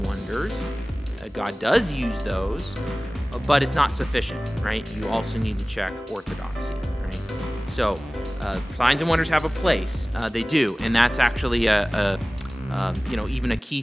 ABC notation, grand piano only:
X:1
M:4/4
L:1/16
Q:"Swing 16ths" 1/4=106
K:Am
V:1 name="Grand piano"
[CEGB] z2 [CEGB] z4 z [CEGB] z4 [CEGd] z | [CEGB] z2 [CEGB] z4 z [CEGB] z4 [CEGd] z | [CEGB] z2 [CEGB] z4 z [CEGB] z4 [CEGd] z | [CEGB] z2 [CEGB] z4 z [CEGB] z4 [CEGd] z |
[CEGB] z2 [CEGB] z4 z [CEGB] z4 [CEGd] z | z16 |]